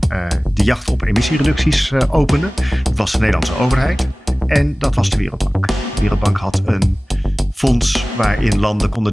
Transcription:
0.03 C2, kick, closed hi-hat
0.31 C2, closed hi-hat
0.45 G1
0.59 C2, closed hi-hat
0.88 C2, closed hi-hat
1.02 G1
1.16 C2, snare, closed hi-hat
1.44 C2, closed hi-hat
1.58 C2
1.72 G1, closed hi-hat
2.01 G1, closed hi-hat
2.15 G1
2.29 C2, kick, snare, closed hi-hat
2.58 C2, closed hi-hat
2.72 C2
2.86 C2, closed hi-hat
3.14 C2, closed hi-hat
3.28 C2
3.42 C2, snare, closed hi-hat
3.71 G1, closed hi-hat
3.85 C2
3.99 C2, closed hi-hat
4.27 C2, closed hi-hat
4.41 C2
4.56 G1, kick, closed hi-hat
4.84 G1, closed hi-hat
4.98 G2
5.12 G1, closed hi-hat
5.40 G1, closed hi-hat
5.55 G2
5.69 G1, snare, closed hi-hat
5.97 G1, closed hi-hat
6.11 G1
6.25 G2, closed hi-hat
6.54 G2, closed hi-hat
6.68 G2
6.82 G1, kick, closed hi-hat
7.10 G1, closed hi-hat
7.24 G1
7.39 G1, closed hi-hat
7.67 G1, closed hi-hat
7.81 G1
7.95 G1, snare, closed hi-hat
8.23 G1, closed hi-hat
8.38 G1
8.52 G1, closed hi-hat
8.80 G1, closed hi-hat

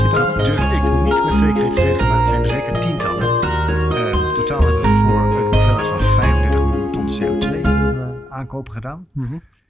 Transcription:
Already playing: D#3 G#4 C5
0.12 D#4 G#4 C5 F5
0.35 G#1 D#4 G#4 C5 D#5
0.58 C#2 C#3 G#4 C#5
0.82 C#4 F4 G#4
1.06 C#4 F4 G#4
1.11 A#4
1.30 C#2 G#3 G#4
1.55 C#4 F4 G#4
1.77 F2 C#4 F4 G#4 C5
1.99 A#1 A#3 A#4
2.27 F4 A#4 D5
2.49 F4 G#4 A#4 D5
2.71 A#1 F3 D#5
2.98 F4 A#4 D5
3.19 A#1 F4 A#4 C5 D5
3.42 D#2 D#3 F#4 A#4
3.68 D#4 F#4 A#4 C#5
3.90 D#4 F#4 A#4 D#5
4.13 D#2 A#3 C5
4.37 D#4 F#4 A#4
4.59 D#2 D#4 F#4 A#4 C#5
4.82 G#1 G#3 A#4
5.08 D#4 G#4 C5
5.31 D#4 G#4 C5
5.52 G#1 D#3 D#5
5.78 D#4 G#4 C5 C#5
5.99 G#1 D#4 G#4 C5
6.22 C#2 C#3 G#4 C#5
6.49 C#4 F4 G#4
6.72 C#4 F4 G#4
6.94 C#2 G#3
7.20 C#4 F4 G#4
7.41 C#2 C#4 F4 G#4
7.63 C#2 C#3 G#3 C#4 F4 G#4 F5

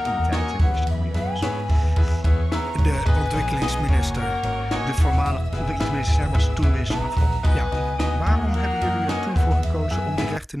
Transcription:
Already playing: D#3 A#3 A#4 F#5 A#5
0.05 A#3 D#4 F#4 A#4 D#5, ride
0.19 E2
0.31 A#3 C#4 D#4 F#4 A#4 C#5 D#5 G#5, snare, ride
0.59 E2 E3 B3 E4 G4 B4 E5 F#5 B5, kick, snare, ride
0.67 G#4
0.73 D#2, snare
0.87 E2 E5, ride
1.14 F#2 B3 E4 G#4 B4 E5 G#5, snare, ride
1.41 G#2 B3 E4 G#4 B4 C#5, snare, ride
1.70 B3 E4 G#4 B4 E5, kick, ride
1.83 D#2
1.96 E2 B3 E4 G#4 B4 E5, kick, ride
2.24 E2 B3 E4 G#4 B4 C#5 E5 C#6, kick, ride
2.51 B3 E4 G#4 B4 E5 A#5, snare, ride
2.79 G#2 B3 E4 G#4 B4 C#5, kick, ride
2.93 G1, snare
3.05 G#1 G#2 B3 D#4 G#4 B4 D#5 G#5 D#6, kick, ride
3.33 A#1 B3 D#4 G#4 B4 C#5, snare, ride
3.60 B1 B3 D#4 G#4 B4 D#5, snare, ride
3.88 F#1 A#3 C#4 F#4 A#4 C#5 C#6, kick, ride
4.15 A#3 A#4, ride
4.20 F#5
4.43 G#1 A#3 C#4 F#4 A#4 C#5, ride
4.70 A#3 C#4 F#4 A#4 C#5 D#5, snare, ride
4.75 G#5
4.98 E1 E3 B3 E4 G#4 B4 E5 E6, kick, snare, open hi-hat, ride
5.03 F#5
5.12 D#1, snare
5.25 E1, hi-hat pedal, ride
5.31 E5
5.52 F#1 B3 E4 G#4 B4 E5, snare, ride
5.58 G#5
5.80 G#1 B3 E4 G#4 B4 E5, snare, ride
6.08 B3 E4 G#4 B4 F#5, kick, ride
6.21 F#1
6.34 G#1 B3 E4 G#4 B4 E5, kick, ride
6.63 G#1 B3 E4 G#4 B4 E5, kick, ride
6.89 B1 B3 E4 G#4 B4 E5 A#5, snare, ride
7.17 A#1 B3 E4 G#4 B4 F#5, kick, snare, open hi-hat, ride
7.31 snare
7.43 B1 B2 B3 D#4 F#4 B4 D#5 G#5 D#6, kick, hi-hat pedal, ride
7.72 C#2 B3 D#4 F#4 B4 D#5, snare, ride
7.98 D#2 B3 D#4 F#4 B4 D#5, snare, ride
8.26 D#2 D#3 A#3 C#4 D#4 F#4 A#4 C#5 D#5 F#5 F#6, kick, ride
8.49 F5
8.54 A#3 A#4 F#5, ride
8.81 F#2 A#3 D#4 F#4 A#4 D#5, ride
9.07 A#3 C#4 D#4 F#4 A#4 C#5 D#5 G#5, snare, ride
9.36 E2 E3 B3 E4 G#4 B4 E5 F#5 E6, kick, snare, ride
9.49 D#2, snare
9.63 E2 E5, ride
9.90 F#2 B3 E4 G#4 B4 E5 G#5, snare, ride
10.18 G#2 B3 E4 G#4 B4 E5, snare, ride

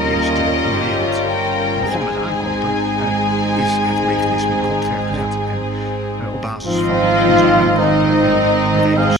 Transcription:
Already playing: D#2 G3 C#4 F4 A#4 D#5
0.71 G1 G4
1.29 A#4 G5
1.88 G#1 G#3 C4 D#4 G#4 G#5
6.64 G#1 F3 C4 D#4 F4 D#5 F5
7.78 D#3 C4 D#4 D#5
8.97 G#3 C4 D#4 G#4 D#5 F5 G#5

